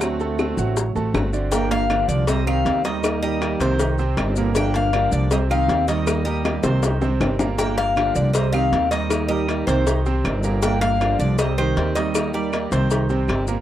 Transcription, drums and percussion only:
0.01 high bongo, claves, maracas
0.20 high bongo, maracas
0.39 high bongo, claves, maracas
0.58 high bongo, maracas
0.77 high bongo, maracas
0.96 high bongo, maracas
1.15 high bongo, low bongo, claves, maracas
1.33 maracas
1.52 cowbell, maracas
1.71 cowbell, maracas
1.90 cowbell, claves, maracas
2.09 maracas
2.27 cowbell, maracas
2.47 claves, maracas
2.66 cowbell, maracas
2.85 cowbell, maracas
3.04 cowbell, claves, maracas
3.23 maracas
3.42 cowbell, claves, maracas
3.60 cowbell, maracas
3.79 cowbell, maracas
3.98 maracas
4.17 cowbell, claves, maracas
4.36 maracas
4.55 cowbell, maracas
4.74 cowbell, maracas
4.93 cowbell, claves, maracas
5.12 maracas
5.31 cowbell, maracas
5.50 claves, maracas
5.69 cowbell, maracas
5.88 cowbell, maracas
6.07 cowbell, claves, maracas
6.26 maracas
6.45 cowbell, high bongo, claves, maracas
6.63 cowbell, high bongo, maracas
6.83 cowbell, high bongo, maracas
7.01 low bongo, maracas
7.21 cowbell, low bongo, claves, maracas
7.39 low bongo, maracas
7.58 cowbell, maracas
7.77 cowbell, maracas
7.96 cowbell, claves, maracas
8.15 maracas
8.34 cowbell, maracas
8.54 claves, maracas
8.73 cowbell, maracas
8.92 cowbell, maracas
9.10 cowbell, claves, maracas
9.30 maracas
9.48 cowbell, claves, maracas
9.68 cowbell, maracas
9.87 cowbell, maracas
10.06 maracas
10.25 cowbell, claves, maracas
10.43 maracas
10.62 cowbell, maracas
10.82 cowbell, maracas
11.01 cowbell, claves, maracas
11.20 maracas
11.38 cowbell, maracas
11.58 claves, maracas
11.77 cowbell, maracas
11.96 cowbell, maracas
12.15 cowbell, claves, maracas
12.34 maracas
12.53 cowbell, claves, maracas
12.72 cowbell, maracas
12.91 cowbell, maracas
13.09 maracas
13.28 cowbell, claves, maracas
13.47 maracas

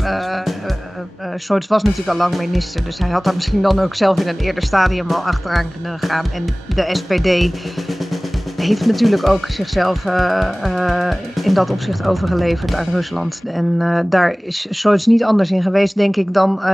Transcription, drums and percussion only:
0.00 kick
0.23 closed hi-hat
0.46 snare, closed hi-hat
0.70 kick, closed hi-hat
1.86 kick, crash
2.32 snare, crash
2.55 kick
2.78 kick, crash
3.01 kick
3.25 snare, crash
3.48 kick
3.70 kick, crash
4.17 snare, crash
4.40 kick
4.63 kick, crash
4.86 kick
5.09 snare, crash
5.33 kick
5.55 kick, crash
6.02 snare, crash
6.25 kick
6.48 kick, crash
6.71 kick
6.94 snare, crash
7.18 kick
7.41 kick, snare
7.53 snare
7.65 snare
7.77 snare
7.89 snare
8.00 snare
8.11 snare
8.23 snare
8.34 kick, snare
8.46 snare
8.58 snare
8.70 snare
8.81 snare
8.93 snare
9.04 snare
9.16 snare
9.26 kick, crash
9.50 kick, crash
9.61 crash
9.72 kick, crash
9.85 crash
9.96 kick, crash
10.07 crash
10.19 kick, crash
10.30 crash
10.42 kick, crash
10.53 crash
10.65 kick, crash
10.77 crash
10.89 kick, crash
11.01 crash
11.12 kick, crash
11.25 crash
11.37 snare
11.48 snare
11.58 high tom
11.70 high tom
11.82 high tom
11.93 mid tom
12.05 mid tom
12.16 mid tom
12.27 mid tom
12.39 mid tom
12.51 floor tom
12.62 floor tom
12.69 kick, snare, crash

